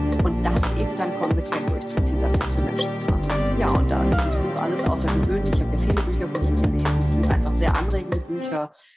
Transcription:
0.00 0.19 D2 medium
0.00 8.19 A#2 medium
0.00 1.97 D3 medium
0.00 8.20 G3 medium
0.00 3.26 D4 medium
0.00 8.19 G4 medium
0.12 cross-stick soft
0.12 shaker medium
0.19 0.85 A#1 loud
0.19 kick loud
0.56 kick loud
0.56 shaker medium
0.64 clap loud
0.79 shaker soft
1.01 shaker soft
1.23 cross-stick soft
1.23 shaker soft
1.31 kick loud
1.46 shaker medium
1.53 clap loud
1.68 kick medium
1.68 shaker soft
1.90 shaker soft
1.97 2.63 C2 loud
1.97 kick loud
2.11 5.53 D#3 medium
2.34 kick loud
2.34 shaker soft
2.42 clap loud
2.57 shaker soft
2.79 cross-stick medium
2.79 shaker medium
2.93 6.12 C4 medium
3.01 shaker soft
3.08 3.74 G1 medium
3.08 kick loud
3.23 shaker medium
3.31 3.51 D5 medium
3.31 clap loud
3.46 shaker soft
3.68 cross-stick soft
3.68 shaker medium
3.75 4.41 C2 loud
3.75 kick loud
4.12 4.42 F5 medium
4.12 kick loud
4.12 shaker soft
4.19 clap loud
4.34 shaker soft
4.57 shaker soft
4.79 cross-stick medium
4.79 shaker soft
4.86 5.30 C2 loud
4.86 kick medium
5.01 shaker medium
5.09 clap medium
5.23 kick medium
5.23 shaker soft
5.30 5.52 G1 medium
5.46 shaker medium
5.53 6.19 A#1 loud
5.53 kick loud
5.59 8.19 D3 medium
5.90 kick loud
5.90 shaker medium
5.98 clap loud
6.13 shaker soft
6.35 cross-stick medium
6.35 shaker soft
6.41 6.85 D2 medium
6.57 8.19 D4 medium
6.57 shaker soft
6.64 kick medium
6.79 shaker medium
6.86 7.30 D2 medium
6.86 clap loud
7.01 shaker soft
7.23 cross-stick soft
7.23 shaker medium
7.30 7.96 A#1 loud
7.30 kick loud
7.46 shaker soft
7.68 kick loud
7.68 shaker medium
7.75 clap loud
7.90 shaker soft
8.12 kick medium
8.12 cross-stick medium
8.12 shaker medium
8.19 swell medium

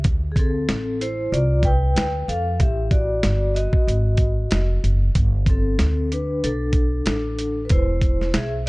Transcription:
0.04 0.65 D2 loud
0.04 kick loud
0.04 closed hi-hat medium
0.32 0.37 G#4 medium
0.36 0.98 C4 medium
0.36 1.04 A4 medium
0.36 kick medium
0.36 closed hi-hat medium
0.69 1.30 A1 medium
0.69 snare loud
0.69 closed hi-hat medium
1.01 1.30 E4 medium
1.01 1.34 C5 medium
1.01 closed hi-hat medium
1.32 1.93 C2 medium
1.32 1.62 F4 medium
1.32 1.62 D5 loud
1.32 closed hi-hat medium
1.63 2.25 B4 medium
1.63 2.24 G5 loud
1.63 kick medium
1.63 closed hi-hat medium
1.96 2.27 D2 medium
1.96 snare loud
1.96 closed hi-hat medium
2.28 2.58 F2 medium
2.28 2.58 A4 medium
2.28 2.58 F5 medium
2.28 closed hi-hat medium
2.60 3.21 A1 loud
2.60 2.90 G4 medium
2.60 2.90 E5 medium
2.60 kick loud
2.60 closed hi-hat medium
2.91 3.51 F#4 medium
2.91 3.52 D5 medium
2.91 kick medium
2.91 closed hi-hat medium
3.23 3.72 G1 medium
3.23 snare medium
3.23 closed hi-hat medium
3.55 4.79 F#4 medium
3.55 4.79 D#5 medium
3.55 closed hi-hat medium
3.73 muted upright bass stroke soft
3.73 kick loud
3.87 4.48 G#1 medium
3.87 closed hi-hat medium
4.17 kick medium
4.17 closed hi-hat medium
4.51 4.82 F1 medium
4.51 snare loud
4.51 closed hi-hat medium
4.84 5.14 F#1 medium
4.84 closed hi-hat medium
5.15 5.76 G1 loud
5.15 kick loud
5.15 closed hi-hat medium
5.46 6.08 C4 medium
5.46 6.08 A4 medium
5.46 kick medium
5.46 closed hi-hat medium
5.79 6.40 D2 medium
5.79 snare medium
5.79 closed hi-hat medium
6.12 6.42 D4 medium
6.12 6.45 B4 medium
6.12 closed hi-hat medium
6.44 7.04 B1 medium
6.44 7.03 D4 medium
6.44 7.03 A4 medium
6.44 closed hi-hat medium
6.73 kick medium
6.73 closed hi-hat medium
7.06 7.67 A1 medium
7.06 7.61 D4 medium
7.06 7.66 A4 medium
7.06 snare loud
7.06 closed hi-hat medium
7.39 closed hi-hat medium
7.65 7.71 B4 medium
7.69 8.31 E1 medium
7.69 8.31 E4 medium
7.69 8.31 C5 loud
7.69 kick loud
7.69 closed hi-hat medium
8.02 kick medium
8.02 closed hi-hat medium
8.21 snare soft
8.34 8.68 B1 medium
8.34 8.49 G#4 medium
8.34 8.49 E5 loud
8.34 snare loud
8.34 closed hi-hat medium

